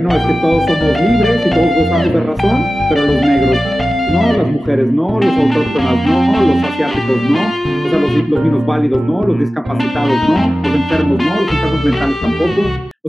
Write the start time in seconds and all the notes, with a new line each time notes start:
0.09 A#1 G5
0.24 G3 C4 F4 G4
0.52 G1
0.66 D5, muted fretless electric bass stroke
0.80 D2 G3 C4 F4 A#4
0.96 F5
1.09 A#1
1.24 D5
1.37 G3 C4 F4 A4
1.52 A#1 F5
1.80 F2
1.95 G3 C4 F4 A4
2.08 A#2
2.37 A#1 G5
2.50 G3 C4 F4 A4
2.80 G1
2.94 D5, muted fretless electric bass stroke
3.07 D2 G3 C4 F4 A4
3.23 F5
3.37 A#1
3.53 D5
3.65 G3 C4 F4 A4
3.79 A#1 F5
4.08 F2
4.22 G3 C4 F4 G4
4.37 A#2
4.65 A#2
5.08 A#2 G3 C4 F4 A4
5.22 C4
5.38 A#2
5.51 D4
5.64 A2 G3 C4 F4 G4
5.78 F2 A#3
6.06 C4
6.35 F2 G3 C4 F4 A4
6.63 D4
6.91 A#2 G4
7.07 G3 C4 F4 A4
7.35 A2 F4
7.64 D3 G3 C4 F4 A4
7.94 G3
8.08 A#2
8.35 A#2 G3 C4 F4 A#4
8.93 A#2 G3 C4 F4 A4
9.22 A#2
9.65 A#2 G3 C4 F4 C5
9.80 D4
9.94 A#2
10.08 D#4
10.21 A2 G3 C4 F4 A#4
10.36 F2 C4
10.64 D4
10.92 F2 G3 C4 D4 F4 A4
11.20 F4
11.48 C2 A4
11.64 E3 A3 D4 G4
11.92 B1 G4
12.21 E2 E3 A3 D4 A4
12.48 A2 F#4
12.64 C2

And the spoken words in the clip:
no, es que todos somos libres y todos gozamos de razón, pero los negros no, las mujeres no, los autóctonas no, los asiáticos no, o sea, los, los válidos no, los discapacitados no, los enfermos no, los enfermos mentales tampoco. O